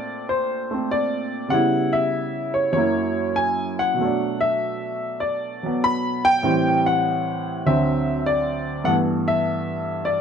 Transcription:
Already playing: A#2 A3 C4 D4 D5
0.29 C5
0.71 A3 C4
0.91 D5
1.48 C#3 G3 B3 F#5
1.53 E4
1.93 E5
2.54 C#5
2.72 F#2 F#3 A#3 C#5
2.78 E4
3.36 G#5
3.79 F#5
3.94 B2 F#3
4.01 A3 D4
4.41 E5
5.20 D5
5.63 F#3 B3
5.84 B5
6.25 G5
6.43 A2 E3 G3 C4
6.86 F#5
7.66 D2 D3 F#3 C4 E5
8.26 D5
8.84 G2 E3 A3 B3 F#5
9.28 E5
10.05 D5

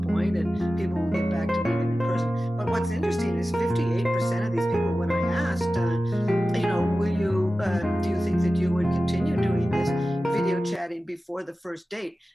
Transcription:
Already playing: F2
0.09 G#3
0.45 F4
0.60 F2 F4
0.96 D#4
1.12 G#3 C#5
1.49 C5
1.65 A#2 A#3 C#4 F4 C#5
2.00 C5
2.15 A#3
2.66 F2 A#4
3.03 G#4
3.18 A#3
3.54 A#4
3.70 A#2
4.05 C5
4.21 A#3
4.58 A#4
4.72 F2 G#4
5.10 C5
5.23 A#3
5.61 A#4
5.76 A#2
6.12 G#3
6.28 F3 G4
6.63 G#4
6.79 F2 C#4
7.15 G#3
7.30 G#2
7.66 G2
7.82 F2 F3 G#3 D#4 F4
8.18 G#3
8.33 F3
8.83 C3 F4
9.20 G#3
9.36 A#2 G4
9.71 C3 G#4
9.87 C#3 F3 B3 F4
10.25 A#4
10.38 F3

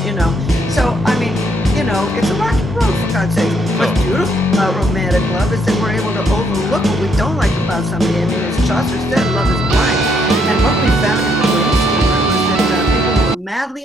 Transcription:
Already playing: F#2 C#3
0.20 G#1 F#2 C#3, kick, closed hi-hat
0.49 A1 A2 E3 A3, kick, closed hi-hat
0.78 A1 A2 E3, kick, closed hi-hat
1.05 A1 A2 E3, snare, closed hi-hat
1.34 A1 A2 E3 A3, closed hi-hat
1.64 G1 G2 D3 G3, kick, closed hi-hat
1.92 D2 G2 D3 G3, closed hi-hat
2.22 G1 G2 D3, snare, closed hi-hat
2.52 G1 G2 D3, kick, closed hi-hat
2.80 A1 A2 E3 A3, kick, closed hi-hat
3.08 A1 A2 E3, closed hi-hat
3.37 A1 A2 E3, snare, closed hi-hat
3.66 A1 A2 E3 A3, closed hi-hat
3.95 F#1 F#2 C#3 F#3, kick, closed hi-hat
4.24 F#1 F#2, closed hi-hat
4.29 C#3 F#3
4.53 F#2, snare, closed hi-hat
4.57 C#3
4.82 G#1 F#2 C#3, kick, closed hi-hat
5.11 A1 A2 E3 A3, kick, closed hi-hat
5.40 A1 A2 E3, kick, closed hi-hat
5.68 A1 A2 E3, snare, closed hi-hat
5.97 A1 A2 E3 A3, closed hi-hat
6.26 G1 G2 D3 G3, kick, closed hi-hat
6.54 D2 G2 D3 G3, closed hi-hat
6.83 G1 G2 D3, snare, closed hi-hat
7.13 G1 G2 D3, kick, closed hi-hat
7.41 A1 A2 E3 A3, kick, closed hi-hat
7.71 A1 A2 E3, closed hi-hat
7.99 A1 A2 E3, snare, closed hi-hat
8.28 D#2 A2 E3 A3, closed hi-hat
8.57 E1 E2 B2 E3, kick, closed hi-hat
8.86 E1 E2 B2 E3, closed hi-hat
9.14 E2 B2 E5, snare, closed hi-hat
9.45 C#2 E2 B2, kick, closed hi-hat
9.72 D2 D3 A3 D4 E4 F#4 D5 F#5, kick, crash
9.76 A4
10.00 D2 A3 D4 F#5, open hi-hat, tambourine
10.05 F#4 A4
10.16 D4 F#4 A4
10.29 F#2 D3 A3 D4 E5, snare, open hi-hat, tambourine
10.33 F#4 A4
10.45 tambourine
10.59 F#2 A3 D4 F#4 A4, kick, open hi-hat
10.73 D4 F#4 A4
10.86 B2 F#5, kick, open hi-hat
11.02 F#4 A4, snare
11.06 D4
11.15 D2, open hi-hat, tambourine
11.31 D4 F#4 A4
11.41 D5, snare, open hi-hat
11.45 D2 D3 A3 D4 F#4, tambourine
11.49 A4
11.61 D4 F#4 A4
11.72 D2 D3 A3 D4 F#4, kick, open hi-hat, tambourine
11.76 A4
11.88 D4 F#4 A4
11.99 D2 D3 D4 E4 F#4 D5, kick, open hi-hat
12.04 A3 D4 F#4 A4
12.29 F#2 A3, open hi-hat, tambourine
12.33 D4 F#4 A4
12.46 D4 F#4 A4, tambourine
12.55 D2 E5, snare, open hi-hat
12.59 D3 A3 D4 F#4 A4, tambourine
12.75 tambourine
12.87 D2 A3 D4 F#4, kick, open hi-hat
12.92 A4
13.04 D4 F#4 A4
13.16 A2, kick, open hi-hat
13.31 A4, snare

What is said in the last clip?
You know, so I mean, you know, it's a rocky road for God's sakes. Totally. What's beautiful about romantic love is that we're able to overlook what we don't like about somebody. I mean, as Chaucer said, love is blind. And what we found in the brain scanner was that uh, people who were madly